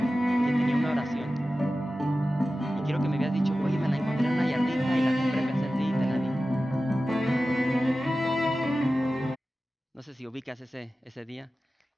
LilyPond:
<<
  \new Staff \with { instrumentName = "Cello" } { \time 3/4 \key g \mixolydian \tempo 4 = 77 b2 r4 | r4 g4 a16 b8. | c'4 g4. r8 | a16 b8. c'16 e'8. d'16 c'8. | }
  \new Staff \with { instrumentName = "Ambient pad" } { \clef bass \time 3/4 \key g \mixolydian << { <b, d'>2. | <b, d'>2. | <c e'>2. | <f g'>2. | } \\ { g2. | g2. | a2.~ | a2. | } >> }
  \new Staff \with { instrumentName = "Felt piano" } { \clef bass \time 3/4 \key g \mixolydian g,8 d8 g,8 d8 <g, d''>8 <d a''>8 | g,16 g16 d16 g16 g,16 g16 d16 g16 d16 g16 g,16 g16 | c16 g16 c16 g16 c16 g16 c16 g16 c16 g16 c16 g16 | f,16 c16 f,16 c16 f,16 c16 f,16 c16 f,16 c16 f,16 c16 | }
>>